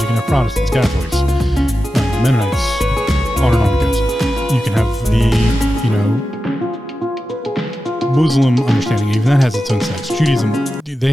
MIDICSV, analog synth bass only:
0, 0, Header, 1, 2, 480
1, 0, Start_track
1, 0, Tempo, 560748
1, 1201, Time_signature, 4, 2, 24, 8
1, 9247, End_track
2, 0, Start_track
2, 0, Title_t, "Analog synth bass"
2, 0, Program_c, 0, 38
2, 479, Note_on_c, 0, 32, 81
2, 597, Note_off_c, 0, 32, 0
2, 721, Note_on_c, 0, 37, 99
2, 838, Note_off_c, 0, 37, 0
2, 962, Note_on_c, 0, 37, 79
2, 1170, Note_off_c, 0, 37, 0
2, 1199, Note_on_c, 0, 37, 96
2, 1409, Note_off_c, 0, 37, 0
2, 1438, Note_on_c, 0, 32, 79
2, 1557, Note_off_c, 0, 32, 0
2, 2401, Note_on_c, 0, 32, 77
2, 2518, Note_off_c, 0, 32, 0
2, 2638, Note_on_c, 0, 37, 99
2, 2757, Note_off_c, 0, 37, 0
2, 2879, Note_on_c, 0, 37, 85
2, 3089, Note_off_c, 0, 37, 0
2, 3119, Note_on_c, 0, 37, 103
2, 3329, Note_off_c, 0, 37, 0
2, 3359, Note_on_c, 0, 32, 83
2, 3477, Note_off_c, 0, 32, 0
2, 4322, Note_on_c, 0, 32, 79
2, 4906, Note_off_c, 0, 32, 0
2, 9247, End_track
0, 0, End_of_file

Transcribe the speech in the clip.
you can have Protestants, Catholics, uh, Mennonites, on and on it goes. You can have the, you know, Muslim understanding, even that has its own sects. Judaism, they